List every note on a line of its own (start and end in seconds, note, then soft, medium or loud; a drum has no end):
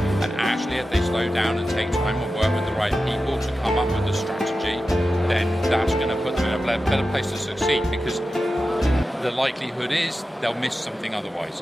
0.00 0.18 G2 medium
0.00 0.92 G2 medium
0.00 0.41 E3 medium
0.00 0.42 B3 medium
0.00 0.42 D4 medium
0.00 0.43 A4 medium
0.21 cross-stick medium
0.21 closed hi-hat soft
0.43 0.76 E3 medium
0.43 0.77 B3 medium
0.43 0.77 D4 medium
0.43 0.95 G4 medium
0.43 closed hi-hat soft
0.69 kick soft
0.69 closed hi-hat soft
0.93 1.89 F2 medium
0.93 1.91 F2 medium
0.93 1.43 A3 medium
0.93 1.44 C4 medium
0.93 1.43 F4 medium
0.93 kick medium
0.93 cross-stick medium
0.93 closed hi-hat soft
1.19 closed hi-hat soft
1.44 1.95 F4 medium
1.44 closed hi-hat soft
1.67 2.38 E3 medium
1.67 2.38 A3 medium
1.67 2.38 C4 medium
1.67 kick soft
1.67 cross-stick medium
1.67 closed hi-hat soft
1.92 2.15 C2 medium
1.92 2.39 C3 medium
1.92 2.63 A4 medium
1.92 kick medium
1.92 closed hi-hat soft
2.17 closed hi-hat soft
2.41 2.88 G2 medium
2.41 2.74 F3 medium
2.41 2.74 B3 medium
2.41 2.74 E4 medium
2.41 cross-stick medium
2.41 closed hi-hat soft
2.66 kick soft
2.66 closed hi-hat soft
2.91 3.86 C2 medium
2.91 3.88 C3 medium
2.91 3.40 A#3 medium
2.91 3.40 E4 medium
2.91 3.62 G4 medium
2.91 3.41 A4 medium
2.91 kick medium
2.91 closed hi-hat soft
3.16 closed hi-hat soft
3.40 cross-stick medium
3.40 closed hi-hat soft
3.65 4.35 A#3 medium
3.65 4.36 E4 medium
3.65 4.36 A4 medium
3.65 4.40 A4 medium
3.65 kick soft
3.65 closed hi-hat soft
3.89 4.12 G2 medium
3.89 4.87 G2 medium
3.89 kick medium
3.89 closed hi-hat soft
4.14 cross-stick medium
4.14 closed hi-hat soft
4.39 4.85 A#3 medium
4.39 4.85 E4 medium
4.39 4.86 G4 medium
4.39 4.85 A4 medium
4.39 closed hi-hat soft
4.64 kick soft
4.64 closed hi-hat soft
4.88 5.83 F2 medium
4.88 5.85 F3 medium
4.88 5.38 C4 medium
4.88 5.36 F4 medium
4.88 5.38 A4 medium
4.88 kick medium
4.88 cross-stick medium
4.88 closed hi-hat soft
5.13 closed hi-hat soft
5.38 5.90 F4 medium
5.38 closed hi-hat soft
5.63 6.33 C4 medium
5.63 6.33 E4 medium
5.63 6.33 A4 medium
5.63 kick soft
5.63 cross-stick medium
5.63 closed hi-hat soft
5.87 6.10 E2 medium
5.87 6.34 C3 medium
5.87 kick medium
5.87 closed hi-hat soft
5.91 6.59 A4 medium
6.13 closed hi-hat soft
6.36 6.82 D2 medium
6.36 6.82 F#3 medium
6.36 6.82 C4 medium
6.36 6.82 D#4 medium
6.36 cross-stick medium
6.36 closed hi-hat soft
6.61 kick soft
6.61 closed hi-hat soft
6.86 7.80 G1 medium
6.86 7.82 G3 medium
6.86 7.35 A#3 medium
6.86 7.35 F4 medium
6.86 7.62 G4 medium
6.86 7.35 A4 medium
6.86 kick medium
6.86 closed hi-hat soft
7.12 closed hi-hat soft
7.35 cross-stick medium
7.35 closed hi-hat soft
7.59 8.30 A#3 medium
7.59 8.30 F4 medium
7.59 8.31 A4 medium
7.59 kick soft
7.59 closed hi-hat soft
7.84 8.07 D2 medium
7.84 8.80 D3 medium
7.84 kick medium
7.84 closed hi-hat soft
8.08 cross-stick medium
8.08 closed hi-hat soft
8.33 8.66 A#3 medium
8.33 8.66 F4 medium
8.33 8.85 F4 medium
8.33 8.66 A4 medium
8.33 closed hi-hat soft
8.57 kick soft
8.57 closed hi-hat soft
8.81 9.03 C2 medium
8.81 9.03 C3 medium
8.81 9.03 E3 soft
8.81 9.03 B3 medium
8.81 9.03 D4 medium
8.81 9.03 E4 medium
8.81 kick medium
8.81 cross-stick medium
8.81 closed hi-hat soft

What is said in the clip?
and actually, if they slow down and take time and work with the right people to come up with a strategy then that's going to put them in a better place to succeed because the likelihood is they'll miss something otherwise.